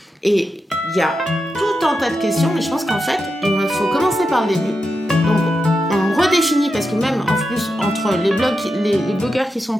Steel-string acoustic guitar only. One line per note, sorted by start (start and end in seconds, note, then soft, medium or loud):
0.71 1.21 A2 medium
1.00 2.08 E4 medium
1.27 1.76 E3 medium
1.55 3.73 A4 medium
1.81 2.31 A2 medium
2.09 2.63 E4 soft
2.36 2.85 E3 medium
2.36 2.88 C#4 medium
2.65 2.88 E4 medium
2.90 3.40 D3 medium
3.19 4.27 D4 medium
3.45 3.95 F#3 medium
3.74 5.10 F#4 medium
4.00 4.50 A2 medium
4.28 4.82 D4 medium
4.55 5.04 F#3 medium
4.55 5.10 A3 medium
4.83 5.07 D4 medium
5.09 5.59 A2 medium
5.09 5.63 E3 medium
5.09 5.36 C#4 medium
5.09 5.63 E4 medium
5.09 8.62 A4 medium
5.37 5.91 C#4 medium
5.64 6.14 E3 medium
5.64 7.26 E4 medium
5.92 7.26 C#4 medium
6.19 6.69 A2 medium
6.74 7.00 B2 medium
7.01 7.28 C#3 medium
7.28 7.78 D3 medium
7.56 8.11 A3 medium
7.82 8.32 F#3 medium
7.82 9.38 D4 medium
8.11 9.38 A3 medium
8.37 8.87 A2 medium
8.93 9.19 C#3 medium
9.20 9.38 B2 medium